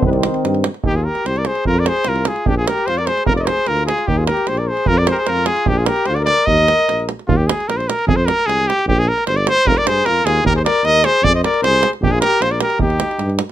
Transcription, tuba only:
0.04 0.26 C2 loud
0.45 0.67 G2 medium
0.85 1.07 D#2 medium
1.25 1.47 C2 medium
1.66 1.88 F2 loud
2.07 2.29 C2 medium
2.47 2.69 A#1 medium
2.87 3.09 F2 medium
3.28 3.50 F1 medium
3.68 3.90 D2 medium
4.08 4.30 D#2 medium
4.48 4.70 A#1 medium
4.88 5.10 F2 loud
5.28 5.50 F2 medium
5.68 5.90 A#1 medium
6.08 6.30 D2 medium
6.48 6.70 D#2 loud
6.88 7.10 A#1 medium
7.28 7.49 D#2 loud
7.68 7.89 A#1 medium
8.07 8.29 F2 loud
8.46 8.68 C2 medium
8.86 9.08 A#1 loud
9.27 9.48 G1 medium
9.65 9.76 F1 loud
9.86 10.03 G2 medium
10.05 10.23 F2 medium
10.25 10.42 D#2 medium
10.44 10.65 D#2 loud
10.83 11.05 D#2 medium
11.22 11.44 F2 medium
11.62 11.84 C2 medium
12.01 12.22 A#1 loud
12.40 12.62 A#1 medium
12.78 13.00 D#2 medium
13.19 13.40 G2 medium

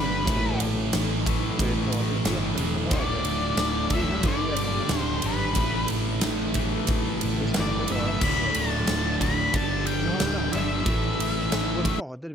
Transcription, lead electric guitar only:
0.00 0.58 B4 medium
2.93 3.93 D5 loud
3.94 4.23 E5 loud
4.27 4.98 D5 loud
4.98 5.28 C5 loud
5.26 5.87 B4 medium
7.60 7.92 D5 loud
7.92 8.24 E5 medium
8.23 8.56 B5 loud
8.56 9.17 A5 loud
9.22 9.55 B5 loud
9.55 9.86 A5 loud
9.87 10.55 G5 medium
10.52 12.01 E5 medium

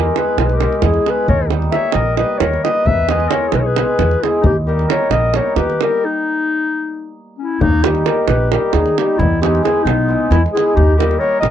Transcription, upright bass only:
0.00 0.10 E2 loud
0.37 0.65 B1 medium
0.83 0.97 E2 medium
1.28 1.68 D#2 medium
1.94 2.22 A#1 medium
2.40 2.55 D#2 medium
2.85 3.26 E2 medium
3.53 3.80 B1 medium
3.99 4.13 E2 medium
4.43 4.84 D#2 loud
5.10 5.38 A#1 medium
5.56 5.71 D#2 medium
7.61 8.01 D#2 medium
8.28 8.55 A#1 medium
8.73 8.88 D#2 medium
9.19 9.59 E2 loud
9.85 10.13 B1 medium
10.31 10.45 E2 medium
10.77 11.16 D#2 loud
11.42 11.51 A#1 medium

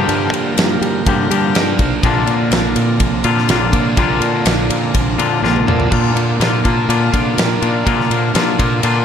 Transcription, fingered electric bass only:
0.09 0.31 G2 loud
0.33 0.56 G3 medium
0.57 0.80 G2 medium
0.81 1.04 G3 medium
1.06 1.29 G2 medium
1.31 1.54 G3 medium
1.54 1.77 G2 medium
1.79 2.02 B1 medium
2.03 2.26 A#1 loud
2.27 2.50 A#2 medium
2.51 2.74 A#1 medium
2.76 2.98 A#2 medium
3.00 3.23 A#1 medium
3.25 3.50 A#2 medium
3.48 3.71 A#1 medium
3.73 3.95 A#2 medium
3.97 4.20 A#1 medium
4.20 4.43 A#2 medium
4.45 4.68 A#1 medium
4.70 4.92 A#2 loud
4.95 5.17 A#1 medium
5.18 5.44 A#2 loud
5.42 5.65 A#1 medium
5.66 5.89 A#2 medium
5.92 6.14 A#2 medium
6.15 6.38 A#2 medium
6.40 6.62 A#2 loud
6.65 6.87 A#2 medium
6.89 7.11 A#2 medium
7.13 7.36 A#2 medium
7.38 7.60 A#2 medium
7.62 7.84 A#2 medium
7.87 8.09 A#2 loud
8.10 8.33 A#2 medium
8.35 8.57 A#2 loud
8.59 8.81 A#2 loud
8.84 9.04 A#2 medium

